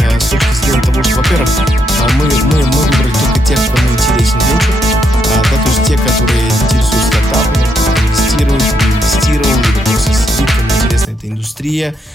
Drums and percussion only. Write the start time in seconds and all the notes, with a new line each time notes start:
0.10 closed hi-hat
0.20 open hi-hat
0.31 closed hi-hat
0.41 kick, clap, closed hi-hat
0.52 closed hi-hat
0.62 open hi-hat
0.73 closed hi-hat
0.83 kick, closed hi-hat
0.94 closed hi-hat
1.04 open hi-hat
1.15 closed hi-hat
1.25 kick, clap, closed hi-hat
1.36 closed hi-hat
1.46 open hi-hat
1.57 closed hi-hat
1.67 kick, closed hi-hat
1.78 closed hi-hat
1.88 open hi-hat
1.99 closed hi-hat
2.09 kick, clap, closed hi-hat
2.20 closed hi-hat
2.30 open hi-hat
2.41 closed hi-hat
2.51 kick, closed hi-hat
2.62 closed hi-hat
2.72 open hi-hat
2.83 closed hi-hat
2.93 kick, clap, closed hi-hat
3.04 closed hi-hat
3.14 open hi-hat
3.25 closed hi-hat
3.35 kick, closed hi-hat
3.46 closed hi-hat
3.56 open hi-hat
3.67 closed hi-hat
3.77 kick, clap, closed hi-hat
3.88 closed hi-hat
3.98 open hi-hat
4.09 closed hi-hat
4.19 kick, closed hi-hat
4.30 closed hi-hat
4.40 open hi-hat
4.51 closed hi-hat
4.61 kick, clap, closed hi-hat
4.72 closed hi-hat
4.82 open hi-hat
4.93 closed hi-hat
5.03 kick, closed hi-hat
5.14 closed hi-hat
5.24 open hi-hat
5.34 closed hi-hat
5.45 kick, clap, closed hi-hat
5.55 closed hi-hat
5.66 open hi-hat
5.76 closed hi-hat
5.87 kick, closed hi-hat
5.97 closed hi-hat
6.08 open hi-hat
6.18 closed hi-hat
6.29 kick, clap, closed hi-hat
6.39 closed hi-hat
6.50 open hi-hat
6.60 closed hi-hat
6.71 kick, closed hi-hat
6.81 closed hi-hat
6.92 open hi-hat
7.02 closed hi-hat
7.13 kick, clap, closed hi-hat
7.23 closed hi-hat
7.34 open hi-hat
7.44 closed hi-hat
7.55 kick, closed hi-hat
7.65 closed hi-hat
7.76 open hi-hat
7.86 closed hi-hat
7.97 kick, clap, closed hi-hat
8.07 closed hi-hat
8.18 open hi-hat
8.28 closed hi-hat
8.39 kick, closed hi-hat
8.49 closed hi-hat
8.60 open hi-hat
8.70 closed hi-hat
8.81 kick, clap, closed hi-hat
8.91 closed hi-hat
9.02 open hi-hat
9.12 closed hi-hat
9.23 kick, closed hi-hat
9.33 closed hi-hat
9.44 open hi-hat
9.54 closed hi-hat
9.65 kick, clap, closed hi-hat
9.75 closed hi-hat
9.86 open hi-hat
9.96 closed hi-hat
10.07 kick, closed hi-hat
10.17 closed hi-hat
10.28 open hi-hat
10.38 closed hi-hat
10.48 kick, clap, closed hi-hat
10.59 closed hi-hat
10.69 open hi-hat
10.80 closed hi-hat
10.90 kick, closed hi-hat
11.01 closed hi-hat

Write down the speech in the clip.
с точки зрения того, что, во-первых, мы, мы, мы выбрали только тех, кому интересен венчур, да, то есть те, которые интересуют стартапами, кто-то инвестирует, либо инвестировал, либо просто сидит, кому интересна эта индустрия.